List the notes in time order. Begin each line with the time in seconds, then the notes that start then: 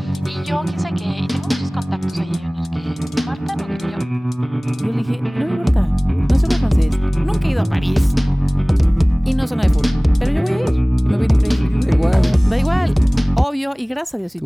Already playing: C#3
0.04 F#2
0.15 closed hi-hat
0.25 F#3, closed hi-hat
0.46 E3, closed hi-hat
0.67 F#2, closed hi-hat
0.98 closed hi-hat
1.09 C#3
1.29 F#2, snare, closed hi-hat
1.36 closed hi-hat
1.43 closed hi-hat
1.50 F#2, snare
1.71 F#2
1.82 closed hi-hat
1.92 F#3
2.03 closed hi-hat
2.10 E3, closed hi-hat
2.16 closed hi-hat
2.34 E2, closed hi-hat
2.65 closed hi-hat
2.76 D3
2.96 E2, closed hi-hat
3.02 closed hi-hat
3.07 closed hi-hat
3.12 closed hi-hat
3.17 E2, snare
3.38 E2
3.48 closed hi-hat
3.59 G3, closed hi-hat
3.80 E3, closed hi-hat
4.00 B2, closed hi-hat
4.32 closed hi-hat
4.43 D3
4.63 B2, closed hi-hat
4.68 closed hi-hat
4.73 closed hi-hat
4.79 closed hi-hat
4.83 B2
5.05 B2
5.25 A3
5.46 F#3
5.67 F#1 F#2, kick, closed hi-hat
5.98 closed hi-hat
6.09 F#2 C#3
6.19 F#1
6.30 F#1 F#2, kick, closed hi-hat
6.35 closed hi-hat
6.40 closed hi-hat
6.45 closed hi-hat
6.50 F#2, snare
6.71 F#1 F#2, kick
6.82 closed hi-hat
6.92 F#3, closed hi-hat
7.13 E3, closed hi-hat
7.34 F#2, closed hi-hat
7.55 A2
7.65 closed hi-hat
7.75 F#1 C#3
7.96 F#1 F#2, kick, snare, closed hi-hat
8.03 closed hi-hat
8.10 closed hi-hat
8.17 F#2, snare
8.38 F#2
8.48 closed hi-hat
8.59 F#3
8.69 A1, kick, closed hi-hat
8.76 E1 E3, kick, closed hi-hat
8.83 closed hi-hat
9.00 E1 E2, kick, closed hi-hat
9.32 closed hi-hat
9.42 D3
9.63 E1 E2, kick, closed hi-hat
9.68 closed hi-hat
9.73 closed hi-hat
9.79 closed hi-hat
9.83 E2, snare
10.04 E1 E2, kick
10.15 closed hi-hat
10.25 G3, closed hi-hat
10.36 B2
10.46 E3, closed hi-hat
10.67 B1 B2, closed hi-hat
10.98 closed hi-hat
11.09 B2 D3
11.19 B1
11.30 B1 B2, kick, closed hi-hat
11.35 closed hi-hat
11.40 closed hi-hat
11.45 closed hi-hat
11.50 B2, snare
11.61 A1
11.71 B2
11.77 B1
11.82 closed hi-hat
11.91 B1 A3, kick
12.03 closed hi-hat
12.13 B2 F#3, kick, closed hi-hat, open hi-hat
12.23 snare
12.33 F#1 F#2, kick, crash
12.65 closed hi-hat
12.75 F#2 C#3
12.86 F#1
12.96 F#1 F#2, kick, closed hi-hat
13.02 closed hi-hat
13.07 closed hi-hat
13.12 closed hi-hat
13.17 F#2, snare
13.38 F#1 F#2, kick